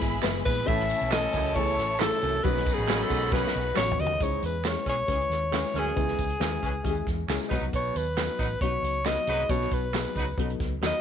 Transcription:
Already playing: upright piano E3 G#3 B3 E4 B4, horn section G#3 E4 B4, violin section G#4 E5 B5
0.01 fingered electric bass G#1, kick, snare, ride, tambourine
0.22 fingered electric bass F#1, upright piano E3 G#3 B3 E4 B4, snare, clap, ride, tambourine
0.45 fingered electric bass A#1, baritone saxophone E2, alto saxophone B4, kick, open hi-hat, ride, tambourine
0.66 fingered electric bass A1, baritone saxophone A2, upright piano E3 A3 C#4 E4 A4, horn section E3 C#4 A4, violin section E4 A5, alto saxophone E5, kick, hi-hat pedal, ride, tambourine
0.70 violin section C#5
0.79 snare
0.89 ride, tambourine
1.01 fingered electric bass B1, ride
1.11 upright piano E3 A3 C#4 E4 A4, alto saxophone D#5, snare, clap, ride, tambourine
1.33 fingered electric bass C#2, baritone saxophone F#2, kick, ride, tambourine
1.55 baritone saxophone E2, upright piano E3 A3 C#4 E4 A4, alto saxophone C#5, kick, ride
1.79 fingered electric bass A1, snare, ride
1.99 baritone saxophone G#2, upright piano E3 A3 C#4 E4 G#4, alto saxophone A4, snare, clap, ride, tambourine
2.06 upright piano A4
2.13 snare
2.22 fingered electric bass C2, baritone saxophone F#2, ride, tambourine
2.43 fingered electric bass B1, baritone saxophone D#2, horn section D#3 C#4 G#4, upright piano F#3 B3 C#4 D#4 F#4, violin section F#4 D#5 B5, alto saxophone B4, kick, ride, tambourine
2.56 snare
2.67 kick, ride, tambourine
2.74 fingered electric bass A1, alto saxophone G#4, ride
2.87 upright piano F#3 B3 C#4 D#4 F#4, snare, clap, ride, tambourine
3.03 alto saxophone A4
3.10 fingered electric bass B1, baritone saxophone G#2, kick, ride, tambourine
3.30 baritone saxophone F#2, upright piano F#3 B3 C#4 D#4 F#4, alto saxophone B4, kick, snare
3.47 snare
3.55 fingered electric bass B1, tambourine
3.74 fingered electric bass A1, upright piano F#3 B3 C#4 D#4 F#4, alto saxophone C#5, snare, clap, tambourine
3.91 floor tom
3.98 fingered electric bass D2, baritone saxophone D#2, alto saxophone D#5, tambourine
4.06 floor tom
4.20 fingered electric bass C#2, baritone saxophone G#2, upright piano G#3 C#4 E4 G#4, alto saxophone C#5, kick, closed hi-hat, tambourine
4.42 fingered electric bass E2, alto saxophone B4, closed hi-hat, tambourine
4.64 upright piano G#3 C#4 E4 G4, alto saxophone C#5, snare, clap, closed hi-hat, tambourine
4.70 upright piano G#4
4.86 fingered electric bass B1, horn section E3 C#4 G#4, alto saxophone C#5, kick, closed hi-hat, tambourine
5.07 fingered electric bass C#2, horn section E3 C#4 G#4, upright piano G#3 C#4 D#4 B4, kick, closed hi-hat, tambourine
5.13 upright piano E4
5.21 closed hi-hat
5.29 fingered electric bass D#2, snare, closed hi-hat
5.51 horn section E3 C#4 G#4, upright piano G#3 C#4 E4 B4, snare, clap, closed hi-hat, tambourine
5.65 snare
5.74 fingered electric bass D2, baritone saxophone F#2, horn section E3 C#4 G#4, open hi-hat, tambourine
5.79 alto saxophone G#4
5.95 fingered electric bass C#2, baritone saxophone E2, upright piano G#3 C#4 E4 B4, kick, closed hi-hat, tambourine
6.08 snare
6.19 fingered electric bass C#2, kick, closed hi-hat, tambourine
6.30 closed hi-hat
6.39 fingered electric bass D#2, upright piano G#3 C#4 E4 B4, snare, clap, closed hi-hat, tambourine
6.63 fingered electric bass C#2, horn section E3 C#4 G#4, kick, closed hi-hat, tambourine
6.83 fingered electric bass D#2, horn section E3 C#4 G#4, upright piano G#3 C#4 E4 G4, kick, closed hi-hat, tambourine
6.90 upright piano G#4
7.07 fingered electric bass E2, kick, snare, closed hi-hat
7.28 fingered electric bass C#2, horn section E3 C#4 G#4, upright piano G#3 C#4 E4 G#4, snare, clap, closed hi-hat, tambourine
7.41 snare
7.49 fingered electric bass B1, horn section F#3 D#4 B4, upright piano F#3 B3 D#4 F#4, kick, closed hi-hat, tambourine
7.61 fingered electric bass C2
7.73 fingered electric bass B1, baritone saxophone B2, alto saxophone C#5, kick, closed hi-hat, tambourine
7.95 fingered electric bass D#2, alto saxophone B4, closed hi-hat, tambourine
8.17 upright piano F#3 B3 D#4 F#4, snare, clap, closed hi-hat, tambourine
8.39 fingered electric bass A1, horn section F#3 D#4 B4, kick, closed hi-hat, tambourine
8.61 fingered electric bass B1, upright piano F#3 B3 D#4 F#4, horn section F#3 D#4 B4, alto saxophone C#5, kick, closed hi-hat
8.82 fingered electric bass C#2, closed hi-hat, tambourine
9.05 upright piano F#3 B3 D#4 F#4, horn section F#3 D#4 B4, alto saxophone D#5, snare, clap, closed hi-hat, tambourine
9.27 fingered electric bass C2, baritone saxophone G#2, horn section F#3 D#4 B4, closed hi-hat, tambourine
9.49 fingered electric bass B1, baritone saxophone B2, upright piano F#3 B3 C#4 F#4, alto saxophone C#5, kick, closed hi-hat, tambourine
9.54 upright piano D#4
9.61 snare
9.71 fingered electric bass B1, alto saxophone B4, kick, closed hi-hat, tambourine
9.92 upright piano F#3 B3 D#4 G#4, snare, clap, closed hi-hat, tambourine
10.15 fingered electric bass C#2, horn section F#3 D#4 B4, kick, closed hi-hat, tambourine
10.37 fingered electric bass B1, upright piano F#3 B3 D#4 A4, horn section F#3 D#4 B4, kick, closed hi-hat
10.50 closed hi-hat
10.60 fingered electric bass C#2, kick, snare, closed hi-hat
10.81 fingered electric bass D#2, upright piano F#3 B3 D#4 F#4, horn section F#3 D#4 B4, snare, clap, closed hi-hat, tambourine
10.86 alto saxophone D#5

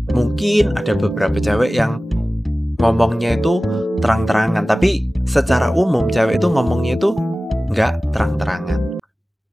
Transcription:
0.08 fretless electric bass D2, tine electric piano E3 A3 D4 G4 C5
0.59 fretless electric bass C2, tine electric piano E3 A3 D4 G4 B4
0.92 fretless electric bass G2, tine electric piano E3 A3 D4 G4 C5
1.11 muted fretless electric bass stroke
1.28 fretless electric bass D2
1.79 fretless electric bass D3
2.11 fretless electric bass A1
2.45 fretless electric bass D2
2.78 fretless electric bass E2, tine electric piano F#3 B3 E4 A4 C#5
3.28 fretless electric bass D2, tine electric piano F#3 B3 E4 A4 C#5
3.62 fretless electric bass G#2, tine electric piano F#3 B3 E4 A4 C#5
3.80 muted fretless electric bass stroke
3.98 fretless electric bass E2
4.48 fretless electric bass E3
4.82 fretless electric bass B1
5.15 fretless electric bass B1
5.47 fretless electric bass E2, tine electric piano F#3 B3 E4 A4 E5
5.98 fretless electric bass D2, tine electric piano F#3 B3 E4 A4 E5
6.32 fretless electric bass G#2, tine electric piano F#3 B3 E4 A4 E5
6.50 muted fretless electric bass stroke
6.67 fretless electric bass E2
7.17 fretless electric bass E3, tine electric piano G#5
7.33 tine electric piano F#5
7.50 fretless electric bass B1, tine electric piano E5
7.68 fretless electric bass F#2
7.84 fretless electric bass E2, tine electric piano D5
8.03 fretless electric bass D2
8.18 fretless electric bass D2, tine electric piano E3 A3 D4 G4 C5
8.68 fretless electric bass C2, tine electric piano E3 A3 D4 G4 C5

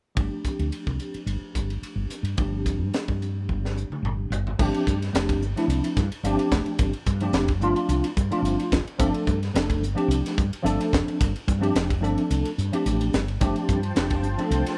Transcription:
0.15 fretless electric bass G1, tine electric piano F3 A3 C4 D4 G4, kick, ride
0.44 muted fretless electric bass stroke, kick, hi-hat pedal, ride
0.59 fretless electric bass D2, ride
0.72 ride
0.87 fretless electric bass C2, kick
1.00 hi-hat pedal, ride
1.14 muted fretless electric bass stroke, ride
1.26 fretless electric bass G1, ride
1.41 muted fretless electric bass stroke
1.55 fretless electric bass G1, kick, hi-hat pedal, ride
1.70 ride
1.82 muted fretless electric bass stroke, ride
1.96 fretless electric bass G1
2.10 hi-hat pedal, ride
2.23 fretless electric bass G2, ride
2.36 fretless electric bass G1, tine electric piano F3 A3 C4 D4, kick, ride
2.40 tine electric piano G4
2.66 kick, hi-hat pedal, ride
2.79 fretless electric bass G2
2.94 snare, ride
3.08 fretless electric bass G2, kick
3.22 hi-hat pedal, ride
3.49 fretless electric bass G1, kick
3.65 snare
3.77 hi-hat pedal
3.90 muted fretless electric bass stroke, mid tom
4.03 fretless electric bass G1, mid tom
4.30 fretless electric bass G1, floor tom, hi-hat pedal
4.47 floor tom
4.59 fretless electric bass G1, tine electric piano F3 A3 C4 D4 G4, kick, crash
4.74 ride
4.87 fretless electric bass G2, kick, hi-hat pedal
5.02 snare, ride
5.13 fretless electric bass F1, tine electric piano F3 A3 C4 D4 G4, snare, hi-hat pedal, ride
5.29 kick, ride
5.41 fretless electric bass G1, hi-hat pedal
5.56 tine electric piano F3 A3 C4 D4 E4, snare, ride
5.68 fretless electric bass C2, hi-hat pedal, ride
5.84 ride
5.97 fretless electric bass G2, kick, snare, hi-hat pedal
6.11 muted fretless electric bass stroke, ride
6.23 fretless electric bass G1, tine electric piano F3 A3 C4 D4 G4, hi-hat pedal, ride
6.39 ride
6.51 fretless electric bass F1, kick, snare, hi-hat pedal
6.66 ride
6.79 fretless electric bass G1, kick, hi-hat pedal, ride
6.93 ride
7.06 fretless electric bass G2, kick, hi-hat pedal
7.20 tine electric piano F3 A3 C4 D4 G4, ride
7.33 fretless electric bass F1, snare, hi-hat pedal, ride
7.48 kick, ride
7.61 fretless electric bass G1, tine electric piano F3 A3 C4 D4 F4, hi-hat pedal
7.76 ride
7.89 fretless electric bass C2, hi-hat pedal, ride
8.04 ride
8.17 fretless electric bass G2, kick, hi-hat pedal
8.31 tine electric piano F3 A3 C4 D4 F4, muted fretless electric bass stroke, ride
8.42 fretless electric bass G1, hi-hat pedal, ride
8.60 ride
8.72 fretless electric bass F1, kick, snare, hi-hat pedal
8.85 muted fretless electric bass stroke, ride
8.98 fretless electric bass G1, tine electric piano F3 A3 C4 D4 A4, kick, hi-hat pedal, ride
9.14 ride
9.27 fretless electric bass G2, kick, hi-hat pedal
9.43 snare, ride
9.54 fretless electric bass F1, tine electric piano F3 A3 C4 D4 A4, snare, hi-hat pedal, ride
9.70 kick, ride
9.82 fretless electric bass G1, hi-hat pedal
9.95 tine electric piano F3 A3 C4 D4 G4, ride
10.08 fretless electric bass C2, hi-hat pedal, ride
10.26 snare, ride
10.38 fretless electric bass G2, kick, hi-hat pedal
10.52 muted fretless electric bass stroke, ride
10.63 fretless electric bass G1, tine electric piano F3 A3 C4 D4 A4, hi-hat pedal, ride
10.80 ride
10.93 fretless electric bass F1, kick, snare, hi-hat pedal
11.07 muted fretless electric bass stroke, ride
11.21 fretless electric bass G1, kick, hi-hat pedal, ride
11.36 ride
11.48 fretless electric bass G2, kick, hi-hat pedal
11.60 tine electric piano F3 A3 C4 D4 G4, ride
11.75 fretless electric bass F1, snare, hi-hat pedal, ride
11.90 kick, ride
12.01 fretless electric bass G1, tine electric piano F3 A3 C4 D4 A4, hi-hat pedal
12.18 ride
12.30 fretless electric bass C2, hi-hat pedal, ride
12.45 ride
12.58 fretless electric bass G2, hi-hat pedal
12.72 tine electric piano F3 A3 C4 D4 G4, muted fretless electric bass stroke, ride
12.86 fretless electric bass A1, hi-hat pedal, ride
13.01 ride
13.13 fretless electric bass G1, snare, hi-hat pedal
13.28 ride
13.40 fretless electric bass G1, tine electric piano F3 A3 C4 D4 G4, analog synth pad F3 C5 G5 A5, kick, hi-hat pedal, ride
13.56 ride
13.69 fretless electric bass G2, kick, hi-hat pedal
13.83 ride
13.95 fretless electric bass F1, tine electric piano F3 A3 C4 D4 G4, snare, hi-hat pedal, ride
14.10 kick, ride
14.23 fretless electric bass G1, hi-hat pedal
14.38 tine electric piano F3 A3 C4 D4 A4, ride
14.51 fretless electric bass C2, hi-hat pedal, ride
14.66 snare, ride

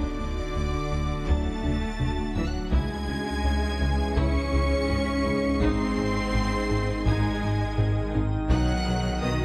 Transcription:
Already playing: sub bass D1, cello section D3, ambient pad A3 D4 F#4 F#5, viola section D4 F#4, violin section D5 D6
0.19 double bass section D2, analog synth bass D2, synth pluck D4, viola section D4
0.55 double bass section D2, analog synth bass D2, viola section A3, synth pluck D4
0.91 double bass section D2, analog synth bass D2, viola section D4, synth pluck D4
1.26 double bass section D2, analog synth bass D2, trombone section A2 F#3, synth pluck D3, french horn section F#3 D4, cello section A3, viola section D4, violin section A5 A6, taiko
1.63 double bass section D2, analog synth bass D2, synth pluck D4, viola section D4, taiko mid
2.00 analog synth bass D2, double bass section D2, viola section A3, synth pluck D4, taiko mid
2.36 double bass section D2, analog synth bass D2, cello section E3, synth pluck F#3, viola section D4, violin section E5 E6, taiko low
2.47 cello section F#3, violin section F#5 F#6
2.70 sub bass C#2, double bass section C#2, analog synth bass C#2, trombone section G#2 E3, synth pluck C#3, ambient pad G#3 C#4 G#4 E5, cello section G#3, french horn section G#3 C#4, viola section E4 G#4, violin section G#5 G#6, taiko
3.07 double bass section C#2, analog synth bass C#2, synth pluck C#4, viola section E4
3.44 analog synth bass C#2, double bass section C#2, viola section C#4, synth pluck C#4
3.81 double bass section C#2, analog synth bass C#2, synth pluck C#4, viola section E4
4.15 analog synth bass C#2, double bass section C#2, synth pluck C#3, cello section C#4, viola section E4, violin section C#6 C#7, taiko
4.53 double bass section C#2, analog synth bass C#2, synth pluck C#4, viola section E4
4.89 analog synth bass C#2, double bass section C#2, viola section C#4, synth pluck C#4, taiko low-mid
5.24 analog synth bass C#2, double bass section C#2, synth pluck E3, viola section E4
5.60 sub bass G#1, double bass section G#1, analog synth bass G#2, trombone section D#3, synth pluck G#3, cello section C4, viola section D#4, french horn section D#4, ambient pad D#4 D#5, violin section C6 C7, taiko
5.97 double bass section G#1, analog synth bass G#2, viola section D#4, synth pluck G#4
6.33 double bass section G#1, analog synth bass G#2, viola section C4, synth pluck G#4
6.69 double bass section G#1, analog synth bass G#2, viola section D#4, synth pluck G#4
7.05 double bass section G#1, analog synth bass G#2, cello section G#3, synth pluck G#3, viola section D#4, violin section G#5 G#6, taiko
7.42 double bass section G#1, analog synth bass G#2, viola section D#4, synth pluck G#4
7.78 double bass section G#1, analog synth bass G#2, viola section C4, synth pluck G#4, taiko low-mid
8.14 double bass section G#1, analog synth bass G#2, synth pluck C4, viola section D#4
8.49 double bass section B1, sub bass B1, trombone section B2, analog synth bass B2, cello section F#3, french horn section F#3, ambient pad F#3 B4, synth pluck B3, viola section D#4 F#4, violin section F#5 F#6, taiko
8.86 double bass section B1, analog synth bass B2, viola section D#4, synth pluck B4
9.22 double bass section B1, analog synth bass B2, cello section D#3, viola section B3, synth pluck B4, violin section D#5 D#6

